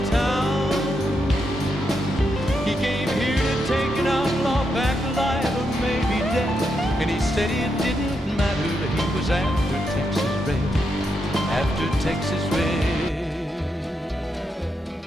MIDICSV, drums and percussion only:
0, 0, Header, 1, 2, 480
1, 0, Start_track
1, 0, Tempo, 591133
1, 1057, Time_signature, 4, 2, 24, 8
1, 10625, End_track
2, 0, Start_track
2, 0, Title_t, "Drums"
2, 95, Note_on_c, 9, 54, 68
2, 99, Note_on_c, 9, 36, 86
2, 99, Note_on_c, 9, 46, 54
2, 176, Note_off_c, 9, 54, 0
2, 180, Note_off_c, 9, 36, 0
2, 180, Note_off_c, 9, 46, 0
2, 339, Note_on_c, 9, 54, 66
2, 420, Note_off_c, 9, 54, 0
2, 575, Note_on_c, 9, 46, 57
2, 576, Note_on_c, 9, 38, 111
2, 579, Note_on_c, 9, 54, 84
2, 656, Note_off_c, 9, 46, 0
2, 657, Note_off_c, 9, 38, 0
2, 660, Note_off_c, 9, 54, 0
2, 816, Note_on_c, 9, 54, 77
2, 897, Note_off_c, 9, 54, 0
2, 1058, Note_on_c, 9, 36, 114
2, 1061, Note_on_c, 9, 46, 63
2, 1139, Note_off_c, 9, 36, 0
2, 1142, Note_off_c, 9, 46, 0
2, 1302, Note_on_c, 9, 54, 74
2, 1383, Note_off_c, 9, 54, 0
2, 1535, Note_on_c, 9, 46, 67
2, 1536, Note_on_c, 9, 38, 124
2, 1538, Note_on_c, 9, 54, 82
2, 1617, Note_off_c, 9, 38, 0
2, 1617, Note_off_c, 9, 46, 0
2, 1619, Note_off_c, 9, 54, 0
2, 1776, Note_on_c, 9, 36, 84
2, 1857, Note_off_c, 9, 36, 0
2, 2011, Note_on_c, 9, 46, 68
2, 2011, Note_on_c, 9, 54, 74
2, 2015, Note_on_c, 9, 36, 90
2, 2092, Note_off_c, 9, 54, 0
2, 2093, Note_off_c, 9, 46, 0
2, 2096, Note_off_c, 9, 36, 0
2, 2250, Note_on_c, 9, 54, 69
2, 2331, Note_off_c, 9, 54, 0
2, 2490, Note_on_c, 9, 54, 100
2, 2492, Note_on_c, 9, 38, 119
2, 2492, Note_on_c, 9, 46, 68
2, 2572, Note_off_c, 9, 54, 0
2, 2573, Note_off_c, 9, 46, 0
2, 2574, Note_off_c, 9, 38, 0
2, 2735, Note_on_c, 9, 36, 116
2, 2735, Note_on_c, 9, 54, 74
2, 2737, Note_on_c, 9, 49, 117
2, 2816, Note_off_c, 9, 36, 0
2, 2816, Note_off_c, 9, 54, 0
2, 2819, Note_off_c, 9, 49, 0
2, 3211, Note_on_c, 9, 54, 81
2, 3292, Note_off_c, 9, 54, 0
2, 3446, Note_on_c, 9, 54, 99
2, 3457, Note_on_c, 9, 38, 114
2, 3457, Note_on_c, 9, 46, 61
2, 3527, Note_off_c, 9, 54, 0
2, 3538, Note_off_c, 9, 46, 0
2, 3539, Note_off_c, 9, 38, 0
2, 3696, Note_on_c, 9, 36, 85
2, 3777, Note_off_c, 9, 36, 0
2, 3926, Note_on_c, 9, 54, 90
2, 3936, Note_on_c, 9, 36, 80
2, 3940, Note_on_c, 9, 46, 62
2, 4007, Note_off_c, 9, 54, 0
2, 4017, Note_off_c, 9, 36, 0
2, 4022, Note_off_c, 9, 46, 0
2, 4171, Note_on_c, 9, 54, 78
2, 4252, Note_off_c, 9, 54, 0
2, 4399, Note_on_c, 9, 54, 112
2, 4416, Note_on_c, 9, 46, 60
2, 4417, Note_on_c, 9, 38, 115
2, 4480, Note_off_c, 9, 54, 0
2, 4497, Note_off_c, 9, 46, 0
2, 4498, Note_off_c, 9, 38, 0
2, 4644, Note_on_c, 9, 54, 81
2, 4725, Note_off_c, 9, 54, 0
2, 4882, Note_on_c, 9, 54, 35
2, 4894, Note_on_c, 9, 36, 108
2, 4896, Note_on_c, 9, 46, 59
2, 4963, Note_off_c, 9, 54, 0
2, 4975, Note_off_c, 9, 36, 0
2, 4977, Note_off_c, 9, 46, 0
2, 5120, Note_on_c, 9, 54, 79
2, 5201, Note_off_c, 9, 54, 0
2, 5352, Note_on_c, 9, 54, 110
2, 5374, Note_on_c, 9, 46, 65
2, 5375, Note_on_c, 9, 38, 116
2, 5433, Note_off_c, 9, 54, 0
2, 5455, Note_off_c, 9, 46, 0
2, 5456, Note_off_c, 9, 38, 0
2, 5604, Note_on_c, 9, 54, 24
2, 5611, Note_on_c, 9, 36, 84
2, 5685, Note_off_c, 9, 54, 0
2, 5693, Note_off_c, 9, 36, 0
2, 5834, Note_on_c, 9, 54, 81
2, 5847, Note_on_c, 9, 46, 60
2, 5851, Note_on_c, 9, 36, 94
2, 5915, Note_off_c, 9, 54, 0
2, 5928, Note_off_c, 9, 46, 0
2, 5933, Note_off_c, 9, 36, 0
2, 6080, Note_on_c, 9, 54, 64
2, 6161, Note_off_c, 9, 54, 0
2, 6322, Note_on_c, 9, 54, 88
2, 6330, Note_on_c, 9, 38, 121
2, 6330, Note_on_c, 9, 46, 66
2, 6403, Note_off_c, 9, 54, 0
2, 6411, Note_off_c, 9, 46, 0
2, 6412, Note_off_c, 9, 38, 0
2, 6563, Note_on_c, 9, 54, 70
2, 6644, Note_off_c, 9, 54, 0
2, 6811, Note_on_c, 9, 57, 97
2, 6814, Note_on_c, 9, 36, 103
2, 6892, Note_off_c, 9, 57, 0
2, 6895, Note_off_c, 9, 36, 0
2, 7053, Note_on_c, 9, 54, 72
2, 7134, Note_off_c, 9, 54, 0
2, 7282, Note_on_c, 9, 54, 90
2, 7293, Note_on_c, 9, 46, 69
2, 7294, Note_on_c, 9, 38, 125
2, 7364, Note_off_c, 9, 54, 0
2, 7374, Note_off_c, 9, 46, 0
2, 7375, Note_off_c, 9, 38, 0
2, 7533, Note_on_c, 9, 36, 86
2, 7614, Note_off_c, 9, 36, 0
2, 7766, Note_on_c, 9, 54, 65
2, 7773, Note_on_c, 9, 36, 88
2, 7773, Note_on_c, 9, 46, 67
2, 7847, Note_off_c, 9, 54, 0
2, 7854, Note_off_c, 9, 36, 0
2, 7854, Note_off_c, 9, 46, 0
2, 8010, Note_on_c, 9, 54, 75
2, 8091, Note_off_c, 9, 54, 0
2, 8244, Note_on_c, 9, 54, 102
2, 8252, Note_on_c, 9, 46, 61
2, 8253, Note_on_c, 9, 38, 123
2, 8326, Note_off_c, 9, 54, 0
2, 8333, Note_off_c, 9, 46, 0
2, 8334, Note_off_c, 9, 38, 0
2, 8489, Note_on_c, 9, 54, 69
2, 8570, Note_off_c, 9, 54, 0
2, 8728, Note_on_c, 9, 46, 61
2, 8732, Note_on_c, 9, 36, 108
2, 8809, Note_off_c, 9, 46, 0
2, 8813, Note_off_c, 9, 36, 0
2, 8963, Note_on_c, 9, 54, 81
2, 9045, Note_off_c, 9, 54, 0
2, 9204, Note_on_c, 9, 54, 88
2, 9210, Note_on_c, 9, 46, 71
2, 9211, Note_on_c, 9, 38, 118
2, 9285, Note_off_c, 9, 54, 0
2, 9291, Note_off_c, 9, 46, 0
2, 9292, Note_off_c, 9, 38, 0
2, 9449, Note_on_c, 9, 36, 84
2, 9530, Note_off_c, 9, 36, 0
2, 9683, Note_on_c, 9, 54, 76
2, 9687, Note_on_c, 9, 46, 64
2, 9690, Note_on_c, 9, 36, 93
2, 9765, Note_off_c, 9, 54, 0
2, 9769, Note_off_c, 9, 46, 0
2, 9771, Note_off_c, 9, 36, 0
2, 9923, Note_on_c, 9, 54, 68
2, 10004, Note_off_c, 9, 54, 0
2, 10160, Note_on_c, 9, 54, 101
2, 10165, Note_on_c, 9, 46, 68
2, 10166, Note_on_c, 9, 38, 112
2, 10241, Note_off_c, 9, 54, 0
2, 10246, Note_off_c, 9, 46, 0
2, 10247, Note_off_c, 9, 38, 0
2, 10405, Note_on_c, 9, 54, 75
2, 10410, Note_on_c, 9, 36, 127
2, 10486, Note_off_c, 9, 54, 0
2, 10491, Note_off_c, 9, 36, 0
2, 10625, End_track
0, 0, End_of_file